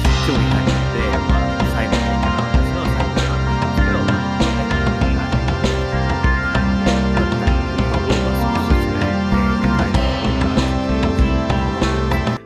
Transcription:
0.04 C2 C3 G4 C5 F5 A#5, kick, floor tom, crash
0.35 C2 C3, mid tom
0.51 floor tom
0.67 C2 G3, snare
0.99 C2 A#3
1.13 floor tom
1.29 C2 F4, kick
1.60 C2 G3, floor tom, mid tom
1.92 C2 A#3, snare
2.23 F4, floor tom
2.38 mid tom
2.54 C2 C3, kick, floor tom
2.85 C2 C3, mid tom
3.00 floor tom
3.16 C2 G3, snare
3.47 A#3
3.62 floor tom
3.78 G2 F4, kick
4.08 G3, floor tom, mid tom
4.40 C2 A#3, snare
4.70 C2 F4, floor tom
4.86 mid tom
5.01 C2 C3 A5, kick, floor tom
5.31 C2 C3, mid tom
5.48 floor tom
5.61 C2 G3, snare
5.92 C2 A#3
6.10 floor tom
6.23 C2 F4, kick
6.53 C2 G3, floor tom, mid tom
6.84 C2 A#3, snare
7.15 F4, floor tom
7.32 mid tom
7.46 C2 C3, kick, floor tom
7.77 C2 C3, mid tom
7.94 floor tom
8.08 C2 G3, snare, mid tom
8.39 A#3
8.55 floor tom
8.70 G2 F4, kick
9.01 G3, floor tom
9.32 C2 A#3
9.62 C2 F4, high tom
9.79 floor tom
9.93 C2 C3 E5, kick, floor tom, crash
10.24 C2 C3, mid tom
10.41 floor tom
10.57 C2 G3, snare
10.89 C2 A3
11.03 floor tom
11.19 C2 E4, kick
11.49 C2 G3, floor tom, mid tom
11.81 C2 A3, snare
12.11 E4, floor tom
12.27 mid tom

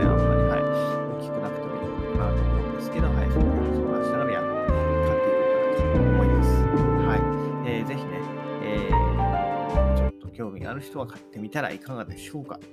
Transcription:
Already playing: D5
0.01 A#1 D3 A#3 A4 C5 D5
0.06 C4
0.10 A4
1.98 muted upright bass stroke
2.15 A#1
2.99 C2
3.36 D#3
3.40 D2 A#3 C4 D4 D#4 F#4 A4
3.46 C4 D#4
3.56 F#4
3.86 D5
4.54 D#5
4.68 D#2 C5
5.79 D#2
5.93 B1 D#3 B3 B4
5.97 C#4 B4
6.38 A4
6.63 G#1
6.73 D3
6.78 A#1 A#3 A4 C5 D5
6.83 C4
6.87 A4
8.75 muted upright bass stroke
8.90 A#1 A#5
9.19 G5
9.33 F5
9.75 C2 D5

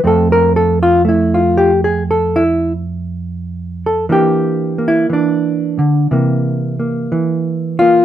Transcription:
0.04 F2 A3 C4 A4
0.32 A#4
0.56 A4
0.83 F4
1.05 A3 E4
1.34 F4
1.57 G4
1.84 G#4
2.11 A4
2.36 E4
3.86 A4
4.09 E3 A#3 D4 G4
4.78 A#3
4.88 E4
5.10 E3 D4
5.79 D3
6.11 C3 E3 A#3
6.80 A#3
7.12 E3
7.79 A#3 F4

